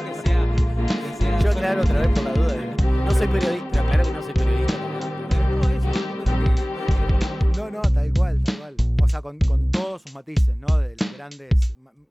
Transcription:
Already playing: string section D#3 G#3 C4 F4
0.25 fingered electric bass A#1, string section D3 G#3 A#3 F4, kick, closed hi-hat
0.58 kick, closed hi-hat
0.77 string section D3 G#3 A#3 F4
0.88 snare, closed hi-hat
1.21 fingered electric bass G#1, string section D3 G#3 A#3 F4, closed hi-hat
1.41 kick
1.51 string section D3 G#3 A#3 F4, closed hi-hat
1.83 fingered electric bass G1, kick, snare, closed hi-hat
2.04 kick
2.15 snare, closed hi-hat
2.35 kick
2.49 closed hi-hat
2.78 fingered electric bass C2, string section D#3 G3 C4 G4, kick, closed hi-hat
3.10 kick, closed hi-hat
3.41 snare, closed hi-hat
3.73 fingered electric bass A#1, string section D#3 G3 C4 G4, closed hi-hat
3.93 kick
4.04 closed hi-hat
4.36 fingered electric bass C2, string section D#3 G3 C4 G4, kick, closed hi-hat
4.68 snare, closed hi-hat
5.01 closed hi-hat
5.30 fingered electric bass C2, string section D#3 G3 C4 G4, kick, closed hi-hat
5.63 kick, closed hi-hat
5.83 string section D#3 G3 C4 G4
5.93 snare, closed hi-hat
6.26 fingered electric bass A#1, string section D#3 G3 C4 G4, closed hi-hat
6.46 kick
6.57 string section D#3 G3 C4 G4, closed hi-hat
6.88 fingered electric bass G1, kick, snare, closed hi-hat
7.09 kick
7.21 snare, closed hi-hat
7.41 kick
7.54 closed hi-hat
7.84 fingered electric bass C2, kick, closed hi-hat
8.16 kick, closed hi-hat
8.46 snare, closed hi-hat
8.79 fingered electric bass A#1, closed hi-hat
8.99 kick
9.09 closed hi-hat
9.41 fingered electric bass C2, kick, closed hi-hat
9.73 snare, closed hi-hat
10.07 closed hi-hat
10.37 kick, closed hi-hat
10.68 kick, closed hi-hat
10.99 snare, closed hi-hat
11.31 closed hi-hat
11.51 kick
11.62 closed hi-hat

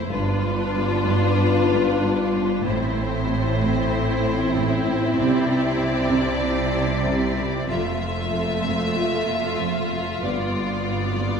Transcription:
0.11 double bass section G1, cello section G2, french horn section B3 F4, viola section D4, violin section F4 B4
0.44 cello section G2
0.75 cello section G2
1.07 cello section G2
1.39 cello section G2
1.70 cello section G3
2.02 cello section G2
2.33 cello section G2
2.64 double bass section A1, cello section A2, viola section C4, french horn section C4 E4, violin section E4 C5
2.97 cello section A2
3.28 cello section A2
3.60 cello section A2
3.91 cello section A2
4.23 cello section A3
4.54 cello section A2
4.86 cello section A2
5.16 double bass section C2, cello section C3, french horn section D4, violin section D5
5.49 cello section C3
5.80 cello section C3
6.12 cello section C3
6.43 cello section C3
6.75 cello section C4
7.06 cello section C3
7.38 cello section C3
7.69 double bass section F1, cello section F2, french horn section A3 F4, viola section A3, violin section F4 E5
8.01 cello section F2
8.33 cello section F2
8.64 cello section F2
8.95 cello section F2, french horn section A3 F4
9.27 cello section F3
9.59 cello section F2
9.90 cello section F2
10.22 double bass section G1, cello section G2, viola section B3, french horn section B3 F4, violin section D5
10.53 cello section G2
10.85 cello section G2
11.17 cello section G2

